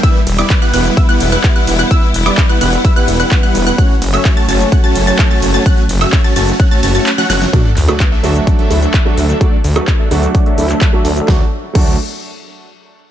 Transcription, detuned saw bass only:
X:1
M:4/4
L:1/8
Q:1/4=128
K:D
V:1 name="Detuned saw bass" clef=bass
z E,,, z E,,, z E,,, z E,,, | z E,,, z E,,, z E,,, z E,,, | z F,,, z F,,, z F,,, z F,,, | z F,,, z F,,, z F,,, z F,,, |
z D,, z D,, z D,, z D,, | z D,, z D,, z D,, z D,, | D,, z D,, z4 z |]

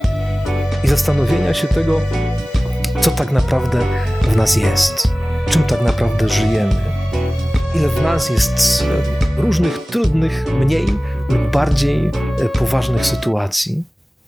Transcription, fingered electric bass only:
X:1
M:4/4
L:1/16
Q:"Swing 16ths" 1/4=72
K:Bm
V:1 name="Fingered electric bass" clef=bass
G,,,2 F,,,2 F,,,3 z G,,,2 A,,, z B,,,3 z | E,,,2 F,,,2 F,,,3 z E,,,2 F,,, z G,,,3 z | F,,,2 E,,,2 E,,,3 z B,,,2 C,,2 D,,2 z2 | B,,,2 A,,,2 C,,2 B,,,2 A,,,2 B,,, z B,,,3 z |]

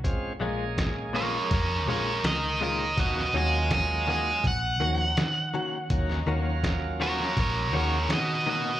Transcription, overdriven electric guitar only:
X:1
M:4/4
L:1/8
Q:1/4=82
K:Ebdor
V:1 name="Overdriven electric guitar"
z3 [Bd] [Bd] [Bd] [Be] [Be] | [Ge] [ea] [ea] [ea] g4 | z3 [Bd] [Bd] [Bd] [Ge] [Ge] |]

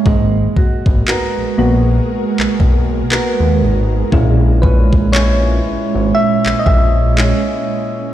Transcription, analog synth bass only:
X:1
M:4/4
L:1/16
Q:"Swing 16ths" 1/4=59
K:G#m
V:1 name="Analog synth bass" clef=bass
G,,,2 z G,,, z A,,, A,,,2 z B,,, B,,,2 z D,, G,,,2 | A,,,6 G,,, G,,, z A,,, A,,,3 z3 |]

